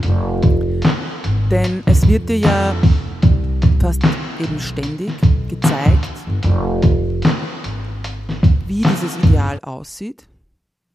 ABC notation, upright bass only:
X:1
M:4/4
L:1/16
Q:"Swing 16ths" 1/4=75
K:Flyd
V:1 name="Upright bass" clef=bass
F,,,4 z2 _A,,,2 z F,,, F,,2 F,,2 F,,,2 | C,,4 z2 B,,,2 z2 B,,,2 z3 G,,, | F,,,4 z2 _A,,,6 z2 G,,, z |]